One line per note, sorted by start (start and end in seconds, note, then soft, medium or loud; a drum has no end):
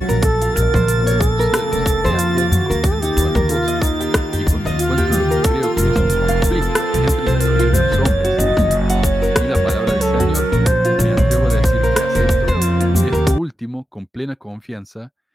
0.00 0.20 F#3 medium
0.00 0.20 C#4 medium
0.00 0.20 F#4 medium
0.00 13.38 A6 medium
0.09 0.47 A#1 medium
0.09 0.23 A#4 medium
0.09 cabasa soft
0.22 2.81 C#3 medium
0.22 5.41 A#3 medium
0.22 0.55 A4 loud
0.22 kick loud
0.22 open hi-hat medium
0.22 cabasa soft
0.42 0.72 F4 medium
0.42 open hi-hat soft
0.54 0.67 A#1 loud
0.54 1.21 A#4 loud
0.54 cabasa medium
0.74 1.44 A#1 loud
0.74 1.05 C5 medium
0.74 kick medium
0.74 mid tom medium
0.74 cabasa soft
0.88 open hi-hat medium
0.88 cabasa soft
1.06 1.20 C#5 medium
1.06 open hi-hat soft
1.06 cabasa soft
1.19 2.20 A4 medium
1.19 kick loud
1.19 cabasa medium
1.39 1.70 A#4 medium
1.39 cabasa soft
1.54 cross-stick medium
1.54 open hi-hat medium
1.54 cabasa soft
1.72 2.06 F1 medium
1.72 2.02 A#4 medium
1.72 open hi-hat soft
1.72 cabasa soft
1.86 kick loud
1.86 cabasa medium
2.04 2.58 F2 loud
2.04 2.35 C5 loud
2.04 cabasa soft
2.18 2.52 F4 medium
2.18 open hi-hat medium
2.18 cabasa soft
2.37 2.45 F4 medium
2.37 open hi-hat soft
2.50 2.83 F#4 medium
2.50 mid tom medium
2.50 udu loud
2.50 cabasa medium
2.70 3.08 D#2 loud
2.70 2.84 A#4 medium
2.70 cabasa soft
2.83 5.42 D#3 medium
2.83 8.01 F4 medium
2.83 2.93 G4 medium
2.83 kick loud
2.83 open hi-hat medium
2.83 udu medium
2.83 cabasa soft
2.92 3.01 A4 medium
3.00 3.33 D#4 medium
3.00 3.51 G4 loud
3.00 open hi-hat soft
3.00 cabasa soft
3.17 3.28 D#2 loud
3.17 cabasa medium
3.35 4.06 D#2 loud
3.35 3.66 A#4 medium
3.35 kick medium
3.35 mid tom medium
3.35 cabasa soft
3.49 3.82 F4 loud
3.49 open hi-hat medium
3.49 cabasa soft
3.68 3.81 D#5 medium
3.68 open hi-hat soft
3.68 cabasa soft
3.81 4.53 D#4 medium
3.81 kick loud
3.81 cabasa medium
4.00 4.31 G4 medium
4.00 open hi-hat soft
4.00 cabasa soft
4.14 kick loud
4.14 cross-stick medium
4.14 open hi-hat medium
4.14 cabasa soft
4.33 4.45 G4 medium
4.33 open hi-hat soft
4.33 udu medium
4.33 cabasa soft
4.47 4.58 D#2 medium
4.47 kick medium
4.47 cabasa medium
4.65 5.36 D#2 loud
4.65 4.79 D#5 medium
4.65 cabasa soft
4.78 5.09 F4 loud
4.78 open hi-hat medium
4.78 cabasa soft
4.98 5.11 G4 loud
4.98 open hi-hat soft
4.98 udu medium
5.11 5.45 G4 medium
5.11 mid tom medium
5.11 cabasa medium
5.31 5.43 A#4 medium
5.31 cabasa soft
5.44 8.03 F3 medium
5.44 8.03 C4 medium
5.44 5.75 A4 loud
5.44 kick loud
5.44 open hi-hat medium
5.44 cabasa soft
5.63 5.94 F4 medium
5.63 open hi-hat soft
5.75 5.89 F1 loud
5.75 6.43 A#4 loud
5.75 cabasa medium
5.95 6.66 F1 loud
5.95 6.27 C5 medium
5.95 kick medium
5.95 mid tom medium
5.95 cabasa soft
6.10 open hi-hat medium
6.10 cabasa soft
6.28 6.42 F5 medium
6.28 open hi-hat soft
6.28 cabasa soft
6.41 7.36 A4 loud
6.41 kick loud
6.41 cabasa medium
6.61 6.92 A4 medium
6.61 cabasa soft
6.75 cross-stick medium
6.75 open hi-hat medium
6.75 cabasa soft
6.94 7.02 C2 medium
6.94 7.24 A4 medium
6.94 open hi-hat soft
6.94 cabasa soft
7.08 kick loud
7.08 cabasa medium
7.26 7.80 C2 loud
7.26 7.57 C5 loud
7.26 cabasa soft
7.35 7.42 C5 medium
7.40 7.75 A#4 loud
7.40 open hi-hat medium
7.40 cabasa soft
7.59 7.67 F4 medium
7.59 open hi-hat soft
7.73 8.05 C5 loud
7.73 mid tom medium
7.73 udu loud
7.73 cabasa medium
7.92 8.30 F#1 loud
7.92 8.05 A4 medium
7.92 cabasa soft
8.05 10.64 F#3 medium
8.05 10.64 C#4 medium
8.05 10.64 F#4 medium
8.05 8.39 C#5 loud
8.05 kick loud
8.05 open hi-hat medium
8.05 cabasa soft
8.24 8.55 F#4 medium
8.24 open hi-hat soft
8.38 8.50 F#1 loud
8.38 8.77 D#5 loud
8.38 cabasa medium
8.57 9.27 F#1 loud
8.57 8.88 C#5 medium
8.57 kick medium
8.57 mid tom medium
8.57 cabasa soft
8.71 open hi-hat medium
8.71 cabasa soft
8.90 9.03 F#5 medium
8.90 open hi-hat soft
8.90 cabasa soft
9.03 10.02 C#5 loud
9.03 kick loud
9.03 cabasa medium
9.22 9.53 A#4 medium
9.22 cabasa soft
9.36 kick loud
9.36 cross-stick medium
9.36 open hi-hat medium
9.36 cabasa soft
9.55 9.63 C#2 medium
9.55 9.85 A#4 medium
9.55 open hi-hat soft
9.55 udu medium
9.55 cabasa soft
9.69 kick medium
9.69 cabasa medium
9.87 10.41 C#2 loud
9.87 10.18 C#5 loud
9.87 cabasa soft
10.01 10.35 A4 loud
10.01 open hi-hat medium
10.01 cabasa soft
10.20 10.28 F#4 medium
10.20 open hi-hat soft
10.20 udu loud
10.34 10.67 A#4 loud
10.34 cabasa medium
10.52 10.90 A#1 medium
10.52 10.66 A#4 medium
10.52 cabasa soft
10.66 13.25 C#3 medium
10.66 13.25 A#3 medium
10.66 11.00 C5 loud
10.66 kick loud
10.66 open hi-hat medium
10.66 cabasa soft
10.85 11.16 F4 medium
10.85 open hi-hat soft
10.99 11.10 A#1 loud
10.99 11.66 C#5 loud
10.99 cabasa medium
11.17 11.88 A#1 loud
11.17 11.48 C4 medium
11.17 kick medium
11.17 mid tom medium
11.17 cabasa soft
11.31 open hi-hat medium
11.31 cabasa soft
11.50 11.64 C#5 medium
11.50 open hi-hat soft
11.50 cabasa soft
11.64 12.62 C5 loud
11.64 kick loud
11.64 cabasa medium
11.83 12.14 A#4 medium
11.83 cabasa soft
11.96 cross-stick medium
11.96 open hi-hat medium
11.96 cabasa soft
12.15 12.49 F1 medium
12.15 12.46 A#4 medium
12.15 open hi-hat soft
12.15 cabasa soft
12.29 kick medium
12.29 cabasa medium
12.48 13.02 F2 loud
12.48 12.79 C5 loud
12.48 cabasa soft
12.61 12.95 F4 medium
12.61 open hi-hat medium
12.61 cabasa soft
12.80 12.88 F4 medium
12.80 open hi-hat soft
12.94 13.38 G4 loud
12.94 mid tom medium
12.94 udu medium
12.94 cabasa medium
13.12 13.38 D#2 medium
13.12 13.27 A#4 medium
13.12 cabasa soft
13.27 13.38 D#3 medium
13.27 13.38 A#3 medium
13.27 13.38 F4 medium
13.27 kick loud
13.27 open hi-hat medium
13.27 cabasa soft